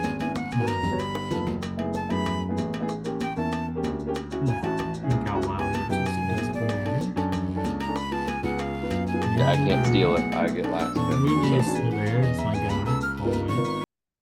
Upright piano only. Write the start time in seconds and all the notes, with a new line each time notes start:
Already playing: B3 C#4 G#4
0.19 B3 C#4 E4
0.59 B3 F#4 A#4
0.90 B3 F#4 C#5
1.30 B3 F4 A4
1.77 A3 B3 E4 G#4
2.09 A3 B3 E4 G#4
2.49 A3 B3 E4 G#4
2.80 A3 B3 E4 G#4
3.04 A#3 C#4 G4
3.36 A#3 C#4 E4
3.75 A#3 C#4 G4
4.06 A#3 C#4 G4
4.31 C#4 E4 F#4
4.63 C#4 E4 F#4
5.02 C#4 E4 G#4
5.33 C#4 E4 F#4
5.57 B3 E4 G4
5.89 B3 E4 G4
6.28 A#3 E4 G#4
6.60 A#3 E4 G#4
6.84 C#4 D4 A4
7.16 C#4 D4 A4
7.55 C#4 D4 A4
7.87 C#4 D4 A4
8.11 B3 F4 G#4
8.43 B3 F4 G#4
8.82 B3 F4 B4
9.13 B3 F4 G#4
9.36 A3 B3 E4 G#4
9.69 A3 B3 E4 G#4
10.08 A3 B3 E4 G#4
10.40 A3 B3 E4 B4
10.63 C#4 D4 A4
10.95 C#4 D4 A4
11.34 C#4 D4 F#4 G#4
11.66 C#4 D4 F#4 G#4
11.73 B3 C#4 G#4
12.14 B3 C#4 G#4
12.53 B3 C#4 G#4
12.85 B3 C#4 A4
13.24 B3 D#4 F4 A#4
13.56 B3 D#4 F4 A#4